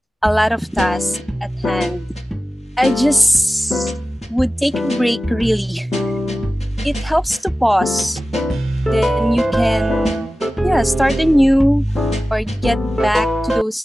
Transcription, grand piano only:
0.78 1.09 G3 soft
0.78 1.09 D4 soft
0.78 1.10 E4 soft
0.78 1.10 B4 medium
1.64 1.79 G3 medium
1.64 1.79 D4 medium
1.64 1.79 E4 medium
1.64 1.79 B4 medium
2.82 3.15 G3 medium
2.82 3.15 C4 soft
2.82 3.15 F4 soft
2.82 3.15 A4 medium
3.70 3.85 G3 medium
3.70 3.85 C4 soft
3.70 3.86 F4 soft
3.70 3.86 B4 medium
4.73 5.38 G3 soft
4.73 5.38 D4 soft
4.73 5.38 E4 soft
4.73 5.39 B4 medium
5.92 6.44 G3 soft
5.92 6.44 D4 soft
5.92 6.44 E4 soft
5.92 6.44 G4 medium
7.81 7.96 G3 soft
7.81 7.96 C4 soft
7.81 7.97 F4 soft
7.81 7.97 A4 medium
8.33 8.48 E3 soft
8.33 8.48 C4 soft
8.33 8.48 D4 soft
8.33 8.49 B4 medium
9.89 10.03 E3 medium
9.89 10.03 C4 soft
9.89 10.04 D4 soft
9.89 10.04 B4 medium
11.95 12.10 E3 medium
11.95 12.10 C4 medium
11.95 12.10 D4 medium
11.95 12.10 G#4 medium
12.63 12.94 G3 soft
12.63 12.94 B3 soft
12.63 12.95 C4 soft
12.63 12.95 A4 medium

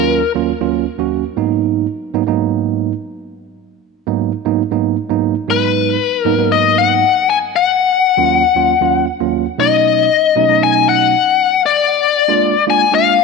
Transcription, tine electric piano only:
0.00 0.20 D#2 medium
0.00 0.20 F#3 medium
0.00 0.21 A#3 medium
0.00 0.21 C#4 medium
0.00 0.21 F4 loud
0.35 0.51 D#2 medium
0.35 0.51 F#3 medium
0.35 0.51 A#3 medium
0.35 0.51 C#4 medium
0.35 0.51 F4 medium
0.60 0.84 D#2 medium
0.60 0.84 F#3 medium
0.60 0.85 A#3 medium
0.60 0.85 C#4 medium
0.60 0.85 F4 medium
0.98 1.23 D#2 medium
0.98 1.23 F#3 medium
0.98 1.23 A#3 medium
0.98 1.23 C#4 medium
0.98 1.23 F#4 medium
1.37 1.85 G#2 medium
1.37 1.85 F#3 medium
1.37 1.86 A#3 medium
1.37 1.86 B3 medium
1.37 1.86 D#4 medium
2.13 2.22 G#2 medium
2.13 2.22 F#3 medium
2.13 2.22 A#3 medium
2.13 2.22 B3 medium
2.13 2.22 D#4 loud
2.27 2.92 G#2 medium
2.27 2.92 F#3 medium
2.27 2.92 A#3 medium
2.27 2.92 B3 medium
2.27 2.92 D#4 loud
4.07 4.31 G#2 medium
4.07 4.31 F#3 medium
4.07 4.31 A#3 medium
4.07 4.31 B3 medium
4.07 4.32 D#4 medium
4.45 4.62 G#2 medium
4.45 4.62 F#3 medium
4.45 4.62 A#3 medium
4.45 4.62 B3 medium
4.45 4.62 D#4 medium
4.71 4.95 G#2 medium
4.71 4.95 F#3 medium
4.71 4.96 A#3 medium
4.71 4.96 B3 medium
4.71 4.96 D#4 medium
5.09 5.34 G#2 medium
5.09 5.34 F#3 medium
5.09 5.34 A#3 medium
5.09 5.34 B3 medium
5.09 5.34 D#4 loud
5.48 5.97 G#2 medium
5.48 5.97 F#3 medium
5.48 5.97 G#3 medium
5.48 5.97 B3 medium
5.48 5.97 D#4 medium
6.25 6.33 G#2 loud
6.25 6.33 F#3 medium
6.25 6.33 A#3 medium
6.25 6.34 B3 medium
6.25 6.34 D#4 loud
6.38 7.03 G#2 medium
6.38 7.03 F#3 medium
6.38 7.03 A#3 medium
6.38 7.03 B3 medium
6.38 7.03 D#4 medium
8.17 8.42 D#2 medium
8.17 8.42 F#3 medium
8.17 8.42 A#3 medium
8.17 8.42 C#4 medium
8.17 8.42 F4 medium
8.55 8.72 D#2 medium
8.55 8.72 F#3 medium
8.55 8.73 A#3 medium
8.55 8.73 C#4 medium
8.55 8.73 F4 loud
8.81 9.06 D#2 medium
8.81 9.06 F#3 medium
8.81 9.06 A#3 medium
8.81 9.06 C#4 medium
8.81 9.06 F4 medium
9.20 9.45 D#2 medium
9.20 9.45 F#3 medium
9.20 9.45 A#3 medium
9.20 9.45 C#4 medium
9.20 9.45 F4 medium
9.58 10.07 B2 medium
9.58 10.07 F#3 medium
9.58 10.08 A3 medium
9.58 10.08 C#4 medium
9.58 10.08 D#4 medium
10.36 10.44 B2 medium
10.36 10.44 F#3 medium
10.36 10.44 A3 medium
10.36 10.45 C#4 medium
10.36 10.45 D#4 medium
10.49 11.14 B2 medium
10.49 11.14 F#3 medium
10.49 11.14 A3 medium
10.49 11.14 C#4 medium
10.49 11.14 D#4 medium
12.28 12.53 G#3 medium
12.28 12.53 A#3 medium
12.28 12.53 D4 medium
12.28 12.53 F4 loud
12.67 12.84 G#3 medium
12.67 12.84 A#3 medium
12.67 12.84 D4 medium
12.67 12.84 F4 medium
12.92 13.17 G#3 medium
12.92 13.17 A#3 medium
12.92 13.17 D4 medium
12.92 13.18 F4 medium

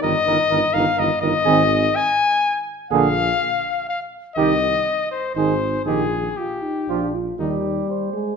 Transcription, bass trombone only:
0.03 0.14 G1 medium
0.27 0.38 G1 medium
0.50 0.61 G1 medium
0.75 0.85 G1 medium
0.98 1.09 G1 medium
1.22 1.33 G1 medium
1.46 1.87 G#1 medium
2.91 3.32 A#1 medium
4.37 4.78 C2 medium
5.36 5.78 G#1 medium
5.86 6.29 A#1 medium
6.88 7.31 A#1 soft
7.39 7.81 D#2 soft

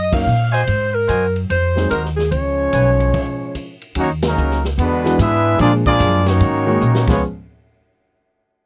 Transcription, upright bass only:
0.00 0.26 F#2 medium
0.26 0.66 A#2 medium
0.68 1.08 G#2 medium
1.09 1.48 F#2 loud
1.49 1.89 F2 medium
1.91 2.31 D#2 medium
2.31 2.71 C#2 medium
2.73 3.12 B1 medium
3.96 4.35 D#2 medium
4.37 4.76 C#2 medium
4.78 5.17 E2 medium
5.19 5.58 G#2 loud
5.59 5.99 A#2 medium
6.00 6.39 F#2 loud
6.40 6.80 G#2 medium
6.82 7.07 A#2 medium
7.07 7.21 C#2 medium

